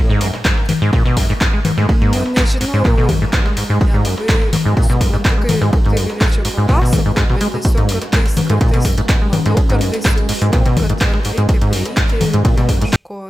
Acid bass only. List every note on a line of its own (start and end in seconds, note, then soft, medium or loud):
0.10 0.22 G#2 loud
0.21 0.31 F#2 loud
0.45 0.52 G#2 medium
0.69 0.73 G#2 medium
0.82 0.91 G#2 loud
0.93 1.03 A#2 loud
1.05 1.18 B2 loud
1.17 1.27 F#2 loud
1.30 1.33 G#2 loud
1.41 1.48 G#2 medium
1.53 1.60 G#3 medium
1.65 1.72 G#2 medium
1.77 1.87 G#2 loud
2.01 2.14 G#2 loud
2.13 2.23 F#2 loud
2.37 2.44 G#2 medium
2.61 2.65 G#2 medium
2.73 2.83 G#2 loud
2.85 2.95 A#2 loud
2.98 3.10 B2 loud
3.09 3.19 F#2 loud
3.22 3.25 G#2 loud
3.33 3.40 G#2 medium
3.45 3.52 G#3 medium
3.57 3.64 G#2 medium
3.70 3.79 G#2 loud
3.94 4.06 G#2 loud
4.05 4.15 F#2 loud
4.29 4.36 G#2 medium
4.53 4.57 G#2 medium
4.65 4.75 G#2 loud
4.77 4.87 A#2 loud
4.89 5.02 B2 loud
5.01 5.11 F#2 loud
5.13 5.17 G#2 loud
5.25 5.32 G#2 medium
5.37 5.44 G#3 medium
5.49 5.56 G#2 medium
5.61 5.71 G#2 loud
5.85 5.98 G#2 loud
5.97 6.07 F#2 loud
6.21 6.28 G#2 medium
6.45 6.49 G#2 medium
6.57 6.67 G#2 loud
6.69 6.79 A#2 loud
6.82 6.94 B2 loud
6.93 7.00 G#2 loud
7.06 7.12 G#2 loud
7.17 7.24 G#2 loud
7.30 7.36 B2 loud
7.41 7.48 G#3 loud
7.54 7.57 B2 medium
7.65 7.69 G#2 medium
7.78 7.90 G#2 loud
7.89 7.99 F#2 loud
8.13 8.20 G#2 medium
8.37 8.41 G#2 medium
8.50 8.59 G#2 loud
8.61 8.71 A#2 loud
8.74 8.86 B2 loud
8.85 8.95 F#2 loud
8.98 9.01 G#2 loud
9.09 9.16 G#2 medium
9.22 9.28 G#3 medium
9.33 9.40 G#2 medium
9.46 9.55 G#2 loud
9.70 9.83 G#2 loud
9.81 9.91 F#2 loud
10.05 10.12 G#2 medium
10.29 10.33 G#2 medium
10.41 10.51 G#2 loud
10.53 10.63 A#2 loud
10.66 10.78 B2 loud
10.77 10.87 F#2 loud
10.90 10.93 G#2 loud
11.01 11.08 G#2 medium
11.14 11.20 G#3 medium
11.25 11.32 G#2 medium
11.38 11.47 G#2 loud
11.62 11.74 G#2 loud
11.73 11.83 F#2 loud
11.97 12.04 G#2 medium
12.21 12.25 G#2 medium
12.34 12.43 G#2 loud
12.45 12.55 A#2 loud
12.57 12.70 B2 loud
12.69 12.79 F#2 loud
12.81 12.85 G#2 loud
12.93 12.96 G#2 medium